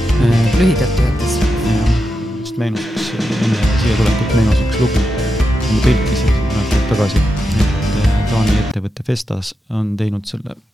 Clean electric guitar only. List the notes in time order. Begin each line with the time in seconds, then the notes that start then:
Already playing: A3 C4 F4
0.08 G2
0.31 A#3
0.53 G3
0.75 D4
0.97 D3
1.19 A#3
1.41 G3
1.63 A#3
3.62 C3
3.84 G3
4.06 E4
4.28 G3
4.51 C4
4.73 G3
4.95 C4
5.17 G3
5.39 C3
5.61 G3
5.83 E4
6.05 G3
6.27 C4
6.50 G3
6.72 C4
6.94 G3
7.16 G2
7.38 G3
7.60 D4
7.82 G3
8.04 A#3
8.26 G3
8.48 A#3